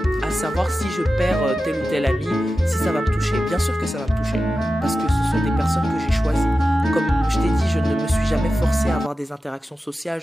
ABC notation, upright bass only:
X:1
M:2/4
L:1/8
Q:"Swing 16ths" 1/4=119
K:none
V:1 name="Upright bass" clef=bass
^G,,,2 ^D,,2 | ^G,,,2 ^D,,2 | ^G,,,2 E,,2 | ^G,,,2 E,,2 |
A,,,2 E,,2 | A,,,2 E,,2 | A,,,2 E,,2 | A,,,2 E,,2 |
^F,,,2 ^C,,2 |]